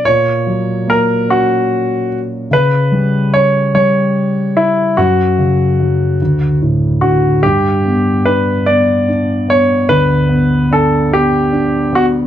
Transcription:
X:1
M:6/8
L:1/8
Q:3/8=49
K:F#phr
V:1 name="Grand piano"
c2 ^A F2 z | B2 c c2 E | F4 z F | [K:Glyd] G2 B d2 c |
B2 A G2 F |]
V:2 name="Grand piano" clef=bass
^A,, F, ^A, C3 | C, G, C G,3 | F,, C, F, D,, A,, D, | [K:Glyd] G,, B, D B, D B, |
D,, B, D B, D B, |]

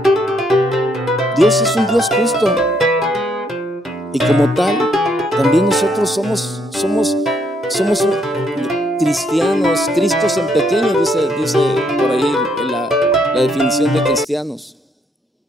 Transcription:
X:1
M:6/8
L:1/16
Q:3/8=85
K:Am
V:1 name="Lute"
G A G F [B,G]2 [CA]3 B [Ec]2 | [Fd]2 e g f g [Bf]2 e d [Ec]2 | [EB]2 [B,^G]4 z6 | [^F,^D]4 ^F A ^G =F G A [=DB]2 |
[CA]8- [CA]2 z2 | [K:C] E4 F2 G2 A4 | F3 E F A G F E2 D F | E4 F2 G B A4 |
G2 E F G2 A B c B c2 | [K:Am] d2 e4 f3 d c A |]
V:2 name="Lute" clef=bass
A,,4 C,4 B,,4 | C,3 A,,3 D,3 F,3 | E,3 ^G,3 F,3 F,,3 | B,,3 ^D,3 E,3 B,,3 |
A,,4 B,,4 G,,4 | [K:C] C3 B, A, G, F, E, D, C, D, E, | F,6 D,2 E,2 F,2 | E, F, G, A, B, A, G,3 F, D, B,, |
C,2 D,2 E,8 | [K:Am] A, F, E, D, C, E, D,2 C,2 D,2 |]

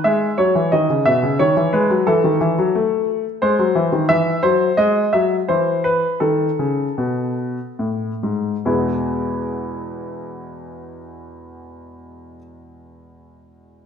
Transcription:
X:1
M:3/4
L:1/16
Q:1/4=81
K:E
V:1 name="Grand piano"
e2 c2 d2 e2 c2 B2 | A6 z2 =c4 | e2 =c2 d2 e2 c2 B2 | A6 z6 |
[E,,B,,G,B,E]12- | [E,,B,,G,B,E]12 |]
V:2 name="Grand piano" clef=bass
G,2 F, E, D, C, B,, C, D, E, G, F, | E, D, E, F, A,4 G, F, E, D, | E,2 F,2 G,2 F,2 E,4 | D,2 C,2 B,,4 A,,2 G,,2 |
z12 | z12 |]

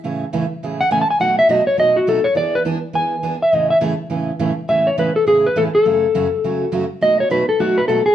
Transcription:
X:1
M:4/4
L:1/8
Q:"Swing" 1/4=206
K:A
V:1 name="Electric slide guitar"
z4 z f (3g a g | f e ^d c d F A c | d B z2 g3 e | ^d e z6 |
e c B A G B A A- | A6- A z | ^d c B A F B A G |]
V:2 name="Steel-string acoustic guitar"
[A,,C,E,A,CG] z [A,,C,E,A,CG] z [A,,C,E,A,CG] z [A,,C,E,A,CG] z | [B,,F,A,^DF] z [B,,F,A,DF] z [B,,F,A,DF] z [B,,F,A,DF] z | [E,B,DG] z [E,B,DG] z [E,B,DG] z [E,B,DG] z | [A,,C,E,A,CG] z [A,,C,E,A,CG] z [A,,C,E,A,CG] z [A,,C,E,A,CG] z |
[A,,C,E,A,CG] z [A,,C,E,A,CG] z [A,,C,E,A,CG] z [A,,C,E,A,CG] z | [F,,C,F,A,CF] z [F,,C,F,A,CF] z [F,,C,F,A,CF] z [F,,C,F,A,CF] z | [B,,F,A,^DF] z [B,,F,A,DF] z [B,,F,A,DF] z [B,,F,A,DF] z |]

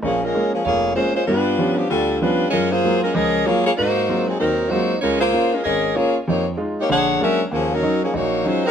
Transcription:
X:1
M:4/4
L:1/16
Q:"Swing" 1/4=192
K:Bbm
V:1 name="Saxophone section"
[F,B,DA]2 [A,DFB]4 [F,B,DA]2 [B,FAd]4 [A,DFc]2 [A,DFc]2 | [=G,=DF=B]6 [F,=B,D=G]2 [G,DF=A]4 [G,DFB]3 z | [A,DFB]2 [B,FAc]4 [A,DFB]2 [DABe]4 [B,FAd]2 [B,FAd]2 | [B,EGc]6 [G,CEA]2 [G,CEB]4 [B,EGc]3 z |
[A,DFB]2 [B,FAc]4 [A,DFB]2 [DABe]4 [B,FAd]2 z2 | [B,E=Gd]2 z4 [B,EGd]2 [=DA^c^f]4 [^C^FB=e]2 z2 | [F,B,DA]2 [G,DEB]4 [F,B,DA]2 [B,EGd]4 [A,DFc]2 [G,CEB]2 |]
V:2 name="Grand piano" clef=bass
B,,,4 [A,B,D]2 z2 F,,,4 [A,B,D]2 z2 | [=G,,=B,]4 [F,=G,B,^C]2 z2 =D,,4 [F,G,B,C]2 z2 | G,,4 [G,A,B,F]2 z2 [D,,F,]4 [G,A,B,F]2 z2 | A,,4 [G,A,B,CF]2 z2 [E,,E,]4 [G,A,B,CF]2 z2 |
D,,4 [B,DF]2 z2 A,,,4 [B,DF]2 z2 | [F,,F,]4 [A,EF]2 z2 [B,,,=D,]4 [^F,A,B,=D]2 z2 | E,,4 [G,DE]2 z2 B,,,4 [G,DE]2 z2 |]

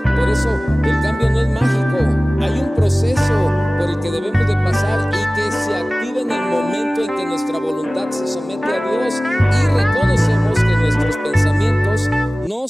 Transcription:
X:1
M:4/4
L:1/16
Q:"Swing 16ths" 1/4=77
K:G
V:1 name="Clean electric guitar"
B4 A4 G6 z2 | D6 F2 G2 A4 F2 | D4 C8 E3 F- | F2 A4 B4 A4 A2 |]
V:2 name="Clean electric guitar"
[C,E,B,DG]8 [E,B,DG]4 [E,B,DG]4 | [G,A,DFB]8 [A,DB]4 [A,DFB]4 | [C,E,B,DG]2 [DG]6 [D,A,CF]4 [D,A,CF]4 | [G,A,DFB]4 [A,DFB]4 [A,DFB]8 |]
V:3 name="Picked electric bass" clef=bass
C,,3 D,,3 C,,2 C,2 D,,4 F,,,2 | G,,,4- G,,, z G,,,8 z2 | z16 | G,,,3 B,,, A,,,2 A,,,3 z G,,,4 B,,,2 |]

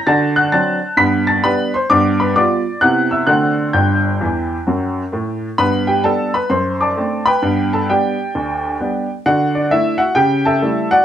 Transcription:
X:1
M:4/4
L:1/8
Q:"Swing" 1/4=131
K:G
V:1 name="Upright piano"
[aa'] [ff'] [aa']2 [bb'] [aa'] [Bb] [cc'] | [dd'] [Bb] [dd']2 [ff'] [ee'] [ff']2 | [gg']6- [gg'] z | [Bb] [Gg] [Aa] [Bb] [cc'] [dad']2 [Bgb]- |
[Bgb] [Aa] [Gdg]4- [Gdg] z | [Ff] [Dd] [Ee] [Ff] [Gg] [Aea]2 [Fdf] |]
V:2 name="Upright piano"
[D,F]2 [F,CD]2 [G,,B,]2 [G,B,D]2 | [G,,B,]2 [G,B,=F]2 [C,B,CE]2 [D,A,CD^F]2 | [G,,,G,,]2 [E,,E,]2 [F,,F,]2 [A,,A,]2 | [G,,B,]2 [G,B,D]2 F,,2 [A,CD]2 |
[G,,B,]2 [G,B,D]2 D,,2 [G,B,D]2 | D,2 [A,D]2 ^C,2 [G,A,E]2 |]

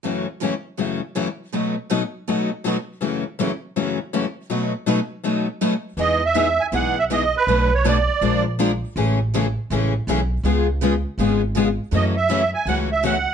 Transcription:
X:1
M:4/4
L:1/16
Q:"Swing" 1/4=161
K:F#dor
V:1 name="Accordion"
z16 | z16 | z16 | z16 |
d2 e4 g2 f2 e2 d2 B2- | B2 c2 =d6 z6 | z16 | z16 |
d2 e4 g2 f2 e2 f4 |]
V:2 name="Steel-string acoustic guitar"
[F,CEA]2 z2 [F,CEA] z3 [F,CEA]2 z2 [F,CEA] z3 | [B,,F,A,DFB]2 z2 [B,,F,A,DFB] z3 [B,,F,A,DFB]2 z2 [B,,F,A,DFB] z3 | [F,CEA]2 z2 [F,CEA] z3 [F,CEA]2 z2 [F,CEA] z3 | [B,,F,A,DFB]2 z2 [B,,F,A,DFB] z3 [B,,F,A,DFB]2 z2 [B,,F,A,DFB] z3 |
[E,G,B,DG]2 z2 [E,G,B,DG] z3 [E,G,B,DG]2 z2 [E,G,B,DG] z3 | [B,,F,A,=DFB]2 z2 [B,,F,A,DFB] z3 [^E,G,D^E^A]2 z2 [E,G,DEA] z3 | [E,G,CEA]2 z2 [E,G,CEA] z3 [E,G,CEA]2 z2 [E,G,CEA] z3 | [C,G,B,^EG]2 z2 [C,G,B,EG] z3 [C,G,B,EG]2 z2 [C,G,B,EG] z3 |
[F,CEA]2 z2 [F,CEA] z3 [F,CEA]2 z2 [F,CEA] z3 |]
V:3 name="Steel-string acoustic guitar"
[F,,C,E,A,CF]2 z2 [F,,C,E,A,CF] z3 [F,,C,E,A,CF]2 z2 [F,,C,E,A,CF] z3 | [B,,F,A,DF]2 z2 [B,,F,A,DF] z3 [B,,F,A,DF]2 z2 [B,,F,A,DF] z3 | [F,,C,E,A,CF]2 z2 [F,,C,E,A,CF] z3 [F,,C,E,A,CF]2 z2 [F,,C,E,A,CF] z3 | [B,,F,A,DF]2 z2 [B,,F,A,DF] z3 [B,,F,A,DF]2 z2 [B,,F,A,DF] z3 |
[E,B,DG]2 z2 [E,B,DG] z3 [E,B,DG]2 z2 [E,B,DG] z3 | [B,,F,A,=DF]2 z2 [B,,F,A,DF] z3 [^E,G,D^E^A]2 z2 [E,G,DEA] z3 | [C,E,A,CG]2 z2 [C,E,A,CG] z3 [C,E,A,CG]2 z2 [C,E,A,CG] z3 | [C,G,B,^EG]2 z2 [C,G,B,EG] z3 [C,G,B,EG]2 z2 [C,G,B,EG] z3 |
[C,E,A,CF]2 z2 [C,E,A,CF] z3 [C,E,A,CF]2 z2 [C,E,A,CF] z3 |]
V:4 name="Upright bass" clef=bass
z16 | z16 | z16 | z16 |
E,,8 B,,,8 | B,,,8 ^A,,,8 | A,,,8 A,,,4 B,,,4 | C,,8 G,,,8 |
F,,8 C,,8 |]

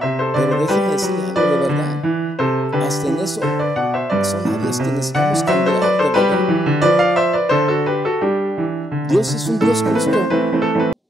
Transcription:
X:1
M:2/4
L:1/16
Q:1/4=88
K:G
V:1 name="Grand piano"
[ce] [Ac] [Bd] [Ac] [GB]4 | [Bd]6 [Ac]2 | [GB]4 [Ac] [Bd] [df] [ce] | [Bd]6 [df]2 |
[ce] [Ac] [Bd] [Ac] [GB]4 | [Bd] [d=f] [ce] [Bd] [Ac] [^FA] [GB] [FA] | [DG]4 z4 | [K:Am] A2 B c B2 A B |]
V:2 name="Grand piano" clef=bass
C,2 D,2 G,2 F,2 | =F,2 D,2 E,2 C,2 | D,2 E,2 D,2 B,,2 | G,,2 A,, B,, C,2 D, E, |
F,4 G, F, E, D, | =F,4 D,4 | G,2 E,2 D, C, D, E, | [K:Am] (3A,,2 [E,A,C]2 [E,A,C]2 (3[E,A,C]2 [E,A,C]2 [E,A,C]2 |]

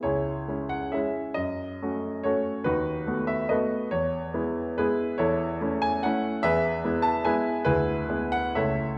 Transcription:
X:1
M:3/4
L:1/8
Q:1/4=141
K:E
V:1 name="Grand piano"
[EGc]3 f [Gce]2 | d4 [FAc]2 | [DFB]3 e [ABd]2 | c4 [EGB]2 |
[EAc]3 g f2 | [GBe]3 a [Beg]2 | [EGB]3 f [Ace]2 |]
V:2 name="Grand piano"
C,,2 [G,CE]2 [G,CE]2 | F,,2 [A,CF]2 [A,C]2 | D,,2 [A,B,F]2 [A,B,F]2 | E,,2 [G,B,E]2 [G,B,]2 |
E,,2 [A,CE]2 [A,CE]2 | E,,2 [G,B,E]2 [G,B,E]2 | =D,,2 [G,B,E]2 [C,,A,E]2 |]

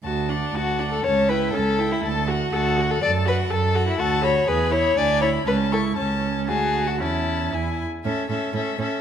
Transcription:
X:1
M:2/4
L:1/16
Q:1/4=121
K:D
V:1 name="Violin"
a2 f2 a2 f2 | a2 g2 a2 g2 | a2 f2 a2 f2 | a2 f2 a2 f2 |
[K:A] a2 b2 g2 b2 | g2 b2 a2 c'2 | a4 a4 | a4 g2 z2 |
e2 e2 e2 e2 |]
V:2 name="Violin"
z4 F3 A | c2 B2 A3 E | z4 F3 A | d2 B2 A3 E |
[K:A] F2 c2 B2 c2 | d2 c2 B2 A2 | z4 G3 F | E4 z4 |
A2 A2 A2 A2 |]
V:3 name="Viola"
F2 D2 F2 D2 | C2 E2 C2 E2 | A2 F2 A2 F2 | A2 F2 A2 F2 |
[K:A] A2 F2 G2 E2 | D2 E2 C2 E2 | C4 F4 | C4 E2 z2 |
C2 C2 C2 C2 |]
V:4 name="Cello" clef=bass
D,,4 D,,4 | C,,4 C,,4 | D,,4 D,,4 | F,,4 F,,4 |
[K:A] D,,4 E,,4 | D,,4 C,,4 | C,,4 D,,4 | E,,4 E,,2 z2 |
A,,2 A,,2 A,,2 A,,2 |]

